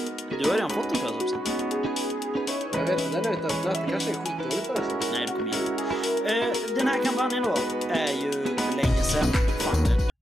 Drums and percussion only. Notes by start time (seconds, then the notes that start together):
0.07 closed hi-hat
0.18 closed hi-hat
0.44 open hi-hat
0.58 closed hi-hat
0.70 closed hi-hat
0.83 closed hi-hat
0.95 open hi-hat
1.08 closed hi-hat
1.20 closed hi-hat
1.46 open hi-hat
1.59 closed hi-hat
1.71 closed hi-hat
1.96 open hi-hat
2.10 closed hi-hat
2.22 closed hi-hat
2.47 open hi-hat
2.61 closed hi-hat
2.73 closed hi-hat
2.87 closed hi-hat
2.98 open hi-hat
3.12 closed hi-hat
3.24 closed hi-hat
3.49 open hi-hat
3.63 closed hi-hat
3.75 closed hi-hat
4.00 open hi-hat
4.14 closed hi-hat
4.26 closed hi-hat
4.51 open hi-hat
4.64 closed hi-hat
4.76 closed hi-hat
4.90 closed hi-hat
5.02 open hi-hat
5.15 closed hi-hat
5.27 closed hi-hat
5.53 open hi-hat
5.66 closed hi-hat
5.78 closed hi-hat
6.04 open hi-hat
6.17 closed hi-hat
6.29 closed hi-hat
6.54 open hi-hat
6.68 closed hi-hat
6.79 closed hi-hat
6.93 closed hi-hat
7.05 open hi-hat
7.18 closed hi-hat
7.30 closed hi-hat
7.44 closed hi-hat
7.56 open hi-hat
7.70 closed hi-hat
7.81 closed hi-hat
7.95 closed hi-hat
8.07 open hi-hat
8.21 closed hi-hat
8.32 closed hi-hat
8.46 closed hi-hat
8.58 open hi-hat
8.72 closed hi-hat
8.83 kick, closed hi-hat, crash, tambourine
8.97 closed hi-hat, tambourine
9.09 open hi-hat
9.23 closed hi-hat, tambourine
9.34 kick, clap, closed hi-hat, tambourine
9.48 closed hi-hat, tambourine
9.60 open hi-hat
9.74 closed hi-hat, tambourine
9.85 kick, closed hi-hat, tambourine
9.99 kick, closed hi-hat, tambourine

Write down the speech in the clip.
Du har ju redan fått en födelsedagspresent. Jag vet, men den har jag inte öppnat. Det kanske är en skitdålig födelsedagspresent. Nej, du kommer gilla den. Eh, den här kampanjen då är ju för länge sedan funded.